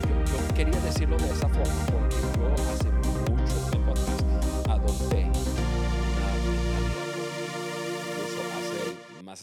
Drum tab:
HH |--oo--o---o---o-|--o---o---o---o-|--oo--o---o---o-|----------------|
BD |o---o---o---o---|o---o---o---o---|o---o---o---o---|----------------|

HH |----------------|
BD |----------------|